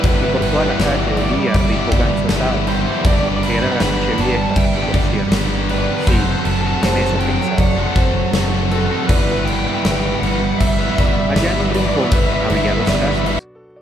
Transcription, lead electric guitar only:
0.00 B4
0.07 B4
0.17 B4
0.24 B4
0.33 B4
0.40 B4
0.48 B4
0.55 B4
0.64 B4
0.72 B4
0.77 D5
0.84 D5
0.93 D5
1.00 D5
1.08 D5
1.17 D5
1.24 D5
1.32 D5
1.40 D5
1.48 D5
1.56 D5
1.64 D5
1.71 D5
1.80 D5
2.68 C5
2.75 C5
2.81 C5
2.89 C5
2.96 C5
3.05 D5
3.13 D5
3.20 D5
3.29 D5
3.37 D5
3.43 B5
3.51 B5
3.59 B5
3.67 B5
3.74 B5
3.82 B5
3.90 B5
3.98 B5
4.05 B5
4.13 B5
4.21 A5
4.28 A5
4.36 A5
4.43 A5
4.50 A5
4.58 G5
4.65 G5
4.76 G5
4.83 G5
5.71 B4
5.78 B4
5.86 B4
5.94 B4
6.01 B4
6.08 C5
6.16 C5
6.24 C5
6.31 C5
6.40 C5
6.45 A5
6.52 A5
6.61 A5
6.68 A5
6.76 A5
6.83 A5
6.91 A5
6.99 A5
7.06 A5
7.15 A5
7.20 G5
7.27 G5
7.34 G5
7.41 G5
7.49 G5
7.59 F#5
7.67 F#5
7.73 F#5
7.80 F#5
7.87 F#5
8.72 A4
8.78 A4
8.87 A4
8.95 A4
9.02 A4
9.07 B4
9.15 B4
9.23 B4
9.32 B4
9.39 B4
9.45 G5
9.53 G5
9.60 G5
9.67 G5
9.74 G5
9.83 G5
9.91 G5
10.00 G5
10.06 G5
10.15 G5
10.20 F#5
10.28 F#5
10.36 F#5
10.44 F#5
10.52 F#5
10.58 E5
10.67 E5
10.74 E5
10.81 E5
10.90 E5
10.99 E5
11.06 E5
11.13 E5
11.21 E5
11.30 E5
11.38 E5
11.45 E5
11.54 E5
11.61 E5
11.70 D5 E5
11.81 D5
11.89 D5
11.96 D5
12.04 D5
12.11 E5
12.19 E5
12.27 E5
12.34 E5
12.41 E5
12.49 E5
12.57 E5
12.66 E5
12.74 E5
12.80 E5
12.89 E5
12.95 E5
13.05 E5
13.11 E5
13.19 E5
13.28 E5

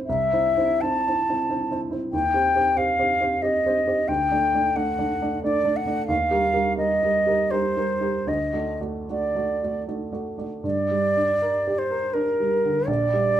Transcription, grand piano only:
0.09 C2
0.33 C4 E4 C5
0.57 C4 E4 C5
0.83 C4 E4 C5
1.08 C4 E4 C5
1.29 C4 E4 C5
1.50 C4 E4 C5
1.71 C4 E4 C5
1.91 C4 E4 C5
2.13 D#2
2.33 C4 G4 C5
2.55 C4 G4 C5
2.76 C4 G4 C5
2.99 C4 G4 C5
3.20 C4 G4 C5
3.43 C4 G4 C5
3.66 C4 G4 C5
3.87 C4 G4 C5
4.08 D2
4.31 A3 D4 D5
4.54 A3 D4 D5
4.76 A3 D4 D5
4.99 A3 D4 D5
5.22 A3 D4 D5
5.43 A3 D4 D5
5.64 A3 D4 D5
5.86 A3 D4 D5
6.08 D#2
6.31 G3 G4 A#4
6.53 G3 G4 A#4
6.77 G3 G4 A#4
7.03 G3 G4 A#4
7.26 G3 G4 A#4
7.51 G3 G4 A#4
7.76 G3 G4 A#4
8.01 G3 G4 A#4
8.27 D2
8.53 A3 F#4 D5
8.81 A3 F#4 D5
9.09 A3 F#4 D5
9.36 A3 F#4 D5
9.63 A3 F#4 D5
9.88 A3 F#4 D5
10.12 A3 F#4 D5
10.38 A3 F#4 D5
10.64 G2
10.91 G3
11.17 D4
11.42 A#4
11.67 G4
11.91 A#4
12.15 D4
12.40 G3
12.65 D3
12.87 A#1
13.13 G3

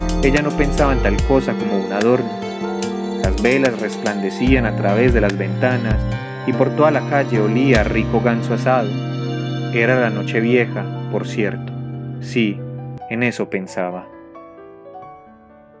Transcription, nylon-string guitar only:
Already playing: F3 A3 D#4 G4
0.37 G4
0.78 G3
1.19 G3
1.60 A#3
2.01 F4
2.42 A4
2.83 A#3
3.24 D#4
3.45 F4
3.65 A4
4.06 F4
4.48 A#2
4.89 G3
5.30 C4
5.71 D4
6.12 C3
6.53 A#3
6.94 D#4
7.35 A#3
7.73 C3
7.77 F3 A#3
7.84 D#4

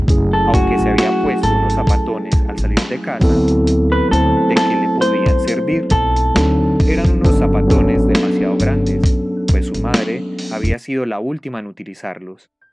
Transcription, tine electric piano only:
0.06 F#3 A3 C#4 E4 G#4
0.50 F#3 A3 C#4 E4 G#5
3.20 F#3 B3 C4 E4 A4
4.09 F#3 A3 C4 E4 C5
6.34 F#3 C4 D4 D#4 A4
7.22 F#3 B3 C#4 D4
7.26 A4
7.67 F#3 B3 C#4 D4
7.71 A4

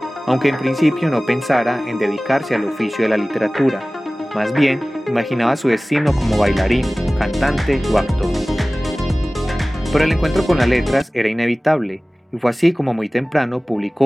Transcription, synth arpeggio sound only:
0.02 D#4
0.16 F4
0.28 D#4
0.41 D#4
0.53 G#4
0.67 C5
0.78 D#4
0.92 F4
1.03 D#4
1.17 D#4
1.28 G#4
1.42 C5
1.54 D#4
1.67 F4
1.79 D#4
1.93 D#4
2.04 G#4
2.18 C5
2.29 D#4
2.43 F4
2.54 D#4
2.68 D#4
2.80 G#4
2.93 C5
3.05 D#4
3.19 F4
3.30 D#4
3.44 D#4
3.55 G#4
3.69 C5
3.80 D#4
3.94 F4
4.06 D#4
4.19 D#4
4.31 G#4
4.45 C5
4.56 D#4
4.70 F4
4.81 D#4
4.95 D#4
5.06 G#4
5.20 C5
5.32 F4
5.45 D#4
6.07 D#4
6.21 D#4
6.32 G#4
6.46 C5
6.58 D#4
6.71 F4
6.83 D#4
6.97 D#4
7.08 G#4
7.22 C5
7.33 D#4
7.47 F4
7.59 D#4
7.72 D#4
7.84 G#4
7.98 C5
8.09 D#4
8.23 F4
8.34 D#4
8.48 D#4
8.60 G#4
8.73 C5
8.85 D#4
8.98 F4
9.10 D#4
9.24 D#4
9.35 G#4
9.49 C5
9.60 D#4
9.74 F4
9.85 D#4
9.99 D#4
10.11 G#4
10.24 C5
10.36 D#4
10.50 F4
10.61 D#4
10.75 D#4
10.86 G#4

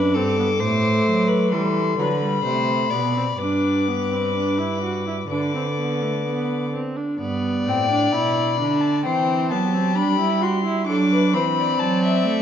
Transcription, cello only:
Already playing: F#2
0.15 G2
0.60 A2
1.06 F#3
1.52 E3
1.98 D3
2.44 C3
2.91 B2
3.39 G2
5.30 D3
7.19 G2
7.66 A2
8.13 B2
8.59 D3
9.05 E3
9.51 F#3
9.97 G3
10.89 F#3
11.34 E3
11.80 F#3
12.26 A3

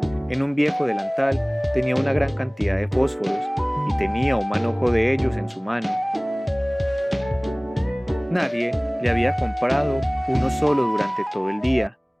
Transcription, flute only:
0.69 F#5
0.89 G5
1.02 E5
1.36 D5
3.26 F#5
3.45 G5
3.59 B5
3.91 G5
5.85 F#5
6.03 G5
6.16 E5
6.48 C#5
8.39 C#5 D5
8.62 E5
9.07 F#5
9.71 E5
10.04 F#5
10.68 B5
11.27 G#5
11.33 A5
11.60 D#5
11.66 E5

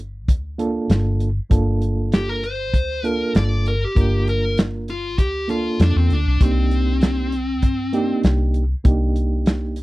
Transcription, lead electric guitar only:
2.14 G4
2.29 A#4
2.44 C5
3.07 A#4
3.36 D5
3.68 A#4
3.84 G4
4.29 A#4
4.90 F4
5.19 G4
5.50 F4
5.82 D4
5.98 C4
6.13 D4
6.43 C4

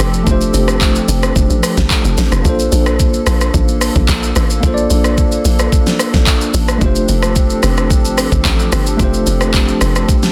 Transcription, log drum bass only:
0.00 F1
0.27 F1
0.54 F1
1.08 F1
1.36 F1
1.50 A1
1.78 G1
2.05 F1
2.18 A1
2.32 F1
2.45 A#1
2.72 A#1
3.27 A#1
3.54 A1
3.96 A1
4.09 A#1
4.36 A1
4.63 A#1
4.90 A#1
5.45 A#1
6.54 A1
6.81 F1
7.09 F1
7.63 F1
7.90 G1
8.32 G1
8.45 A1
8.72 G1
9.00 F1
9.27 F1
9.81 F1

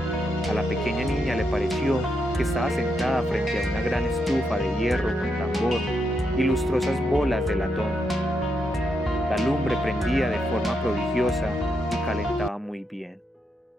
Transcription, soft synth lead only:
Already playing: B4
0.46 A#4
0.77 G#4
1.09 F#4
2.06 F4
2.37 F4
2.69 A#4
3.65 A#4
4.93 G#4
5.89 F#4
7.16 A#4
7.79 C#5
8.74 D#5
10.03 D#5
10.35 C#5
10.67 D#5
12.29 F4

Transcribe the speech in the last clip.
A la pequeña niña le pareció que estaba sentada frente a una gran estufa de hierro con tambor y lustrosas bolas de latón. La lumbre prendía de forma prodigiosa y calentaba muy bien.